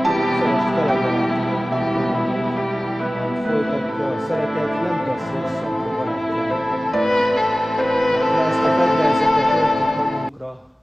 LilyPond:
<<
  \new Staff \with { instrumentName = "Felt piano" } { \time 4/4 \key a \minor \tempo 4 = 70 << { a''4 g''4 e''4. b'8 | b'4 a'2 r8 c''8 | d''4 c''4 e''4 d''4 | } \\ { e,16 b16 e'16 g'16 e''16 g'16 e'16 b16 b,16 b16 e'16 g'16 e''16 g'16 e'16 b16 | a,16 c'16 e'16 a'16 e''16 a'16 e'16 c'16 e16 c'16 e'16 a'16 e''16 a'16 e'16 c'16 | a,2 <c' e' a'>2 | } >> }
  \new Staff \with { instrumentName = "Violin" } { \time 4/4 \key a \minor g'8 e'8 g'8 e'8 g'8 e'8 g'8 e'8 | e'8 a'8 e'8 a'8 e'8 a'8 e'8 a'8 | b'8 a'8 b'8 a'2~ a'8 | }
  \new Staff \with { instrumentName = "Viola" } { \time 4/4 \key a \minor g8 b8 g8 b8 g8 b8 g8 b8 | a8 c'8 d'4 c'4 e'4 | c'1 | }
  \new Staff \with { instrumentName = "Cello" } { \clef bass \time 4/4 \key a \minor e8 g8 e8 g8 e8 g8 e8 g8 | e8 c8 e8 c8 e8 c8 e8 c8 | e1 | }
  \new Staff \with { instrumentName = "Double bass" } { \clef bass \time 4/4 \key a \minor e,,1 | a,,1 | a,,1 | }
>>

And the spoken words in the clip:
szerest fele barátodat, mint magadat, majd folytatja, a szeretet nem tesz rosszat a barátjának. Tehát ha ezt a fegyverzetet öltjük magunkra,